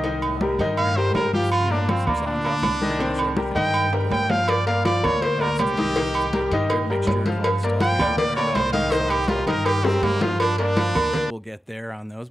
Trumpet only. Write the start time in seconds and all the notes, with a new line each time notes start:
0.78 F5
0.97 C5
1.15 A#4
1.34 G4
1.52 F4
1.71 D4
1.90 C4
2.08 A#3
2.27 D4
3.56 G5
4.12 G5
4.31 F5
4.49 D5
4.67 F5
4.86 D5
5.05 C#5
5.22 C5
5.41 A#4
5.59 G4
7.82 G5
8.18 D5
8.36 C#5
8.55 C5
8.73 F5
8.91 C5
9.10 G4
9.28 F4
9.47 A#4
9.66 G4
9.84 C4
10.03 A#3
10.22 F4
10.41 D4
10.59 D4